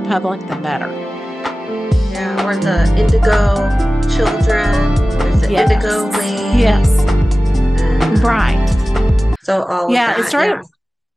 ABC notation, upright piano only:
X:1
M:4/4
L:1/16
Q:"Swing 16ths" 1/4=128
K:Gdor
V:1 name="Upright piano"
[G,A,B,]3 z8 z3 A,2- | A,2 G,4 E,8 C2 | E4 F6 A, C D4 | B,6 G,4 D, F,4- F, |
C,4 E,4 G,4 A,4 |]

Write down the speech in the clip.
public the better. Yeah or the indigo children. There's the yes. indigo wave yes. And uh, right. so all yeah that, it started